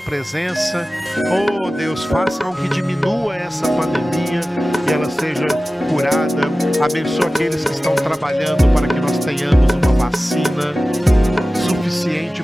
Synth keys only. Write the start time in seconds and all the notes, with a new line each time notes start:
1.17 A#3 C#4 D#4 F#4
1.64 A#3 C#4 D#4 F#4
2.10 A#3 C#4 D#4 F#4
3.64 B3 C#4 D#4 F#4
4.12 B3 C#4 D#4 F#4
4.57 B3 C#4 D#4 F#4
4.88 B3 C#4 D#4 F#4
5.35 B3 C#4 D#4 F#4
5.80 B3 C#4 D#4 F#4
6.11 A#3 C#4 D#4 F#4
6.59 A#3 C#4 D#4 F#4
7.04 A#3 C#4 D#4 F#4
8.59 B3 C#4 D#4 F#4
9.07 B3 C#4 D#4 F#4
9.52 B3 C#4 D#4 F#4
9.83 B3 C#4 D#4 F#4
10.31 B3 C#4 D#4 F#4
10.75 B3 C#4 D#4 F#4
11.06 G#3 B3 D#4 F#4
11.54 G#3 B3 D#4 F#4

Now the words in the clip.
presença. Oh Deus, faça com que diminua essa pandemia e ela seja curada. Abençoa aqueles que estão trabalhando para que nós tenhamos uma vacina suficiente